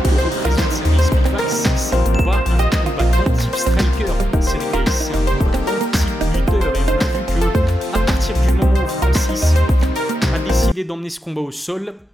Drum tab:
CC |x---------------|----------------|----------------|----------------|
HH |-xox-xox-xox-xox|-xox-xox-xox-xox|-xox-xox-xox-xox|-xox-xox-xox-xox|
SH |xxxxxxxxxxxxxxxx|xxxxxxxxxxxxxxxx|xxxxxxxxxxxxxxxx|xxxxxxxxxxxxxxxx|
CP |----x----x--x---|----x----x--x---|----x----x--x---|----x----x--x---|
SD |----o-------o---|----o-------o---|----o-------o---|----o-------o---|
BD |o---o---o---o---|o---o---o---o---|o---o---o---o---|o---o---o---o---|

CC |----------------|
HH |-xox-xox-xox-xox|
SH |xxxxxxxxxxxxxxxx|
CP |----x----x--x---|
SD |----o-------o---|
BD |o---o---o---o---|